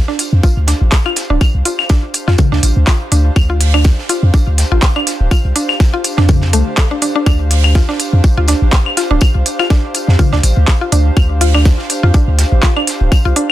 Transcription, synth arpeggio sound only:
0.08 0.13 D4 medium
0.43 0.47 F4 medium
0.68 0.74 D4 medium
1.06 1.09 F4 medium
1.30 1.35 D4 medium
1.65 1.69 F4 medium
1.90 1.96 D4 medium
2.28 2.31 F4 medium
2.52 2.57 D4 medium
2.87 2.91 F4 medium
3.12 3.18 D4 medium
3.50 3.53 F4 medium
3.74 3.79 D4 medium
4.09 4.13 F4 medium
4.34 4.40 D4 medium
4.72 4.75 F4 medium
4.96 5.01 D4 medium
5.31 5.35 F4 medium
5.56 5.62 D4 medium
5.94 5.97 F4 medium
6.18 6.23 D4 medium
6.53 6.57 A3 medium
6.78 6.82 A4 medium
6.91 6.94 D4 medium
7.02 7.06 D4 medium
7.16 7.18 D4 medium
7.26 7.32 D4 medium
7.75 7.79 F4 medium
7.89 7.94 D4 medium
8.37 8.41 F4 medium
8.48 8.54 D4 medium
8.97 9.01 F4 medium
9.11 9.16 D4 medium
9.59 9.63 F4 medium
9.70 9.76 D4 medium
10.19 10.23 F4 medium
10.33 10.37 D4 medium
10.81 10.85 F4 medium
10.92 10.98 D4 medium
11.41 11.45 F4 medium
11.54 11.59 D4 medium
12.03 12.07 F4 medium
12.14 12.20 D4 medium
12.63 12.67 F4 medium
12.77 12.81 D4 medium
13.25 13.29 F4 medium
13.36 13.42 D4 medium

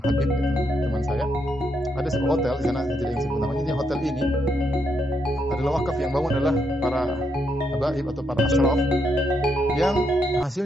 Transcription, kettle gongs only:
0.05 1.57 C#4 medium
0.10 3.16 C#2 loud
0.57 0.65 D#4 soft
1.61 1.69 D#4 soft
2.13 3.66 C#4 medium
2.65 2.73 D#4 soft
3.18 4.70 C#3 soft
3.70 3.78 D#4 soft
4.22 5.74 C#4 medium
4.27 7.33 C#2 medium
4.74 4.82 D#4 soft
5.79 5.87 D#4 soft
6.30 7.83 C#4 medium
6.83 6.91 D#4 soft
7.35 8.87 C#3 medium
7.87 7.95 D#4 soft
8.39 9.91 C#4 medium
8.44 10.43 C#2 medium
8.91 8.99 D#4 soft
9.96 10.04 D#4 soft

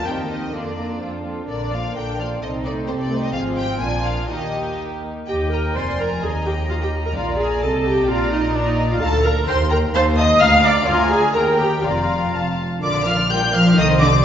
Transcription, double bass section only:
0.07 0.48 D#2 medium
0.54 0.96 F2 soft
1.02 1.44 F2 soft
1.49 1.91 A#1 soft
1.97 2.38 A#1 soft
2.43 2.83 C2 medium
2.89 3.30 C2 medium
3.35 3.79 G#1 medium
3.82 4.31 A#1 medium
4.31 5.07 D#2 medium
5.29 5.73 D#2 medium
5.77 6.24 F1 medium
6.23 7.17 D#2 medium
7.16 7.63 A#1 medium
7.63 8.10 C2 medium
8.09 9.00 A#1 medium
9.01 9.42 D2 medium
9.49 9.89 D#2 medium
9.94 10.35 D#2 medium
10.41 10.82 D2 medium
10.87 11.32 D2 medium
11.35 11.84 D#2 medium
11.83 12.31 F1 medium
12.32 12.61 F1 medium
12.81 13.73 A#1 medium
13.77 14.24 C2 medium

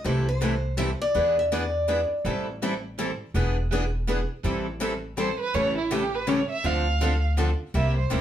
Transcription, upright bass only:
0.05 0.93 C2 medium
1.15 2.03 E2 medium
2.25 3.13 A1 medium
3.34 4.22 E1 medium
4.44 5.32 A1 medium
5.54 6.42 A1 medium
6.64 7.52 D2 medium
7.74 8.04 C2 medium
8.11 8.21 D2 medium

